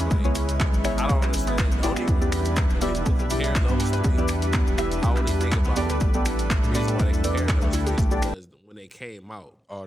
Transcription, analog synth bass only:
0.11 0.70 C#2 loud
0.73 1.06 G#1 loud
1.34 1.80 G#1 medium
1.83 1.94 G#1 medium
2.08 2.67 E2 loud
2.70 3.03 E1 loud
3.06 3.65 B1 medium
3.69 4.01 G2 loud
4.04 4.63 E2 loud
4.67 5.00 E1 loud
5.27 5.65 E2 medium
5.65 5.75 D2 medium
5.76 5.88 E2 medium
5.90 5.99 D2 loud
6.01 6.60 A1 loud
6.64 6.96 A2 loud
6.99 7.58 E2 loud
7.62 7.95 D2 medium
7.98 8.34 A1 loud

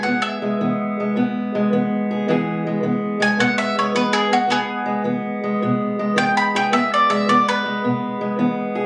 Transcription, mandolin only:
0.03 0.22 F#5 medium
0.22 1.85 E5 medium
3.22 3.39 G#5 medium
3.40 3.57 F#5 medium
3.58 3.75 E5 medium
3.79 3.95 C#5 medium
3.96 4.12 B4 medium
4.13 4.30 G#4 medium
4.33 4.50 F#4 medium
4.50 5.01 B3 medium
4.50 5.04 G#4 medium
6.18 6.35 G5 loud
6.37 6.53 B5 medium
6.56 6.72 G5 medium
6.73 6.90 E5 medium
6.94 7.09 D5 medium
7.10 7.27 E5 medium
7.29 7.46 D5 medium
7.49 8.54 B4 loud

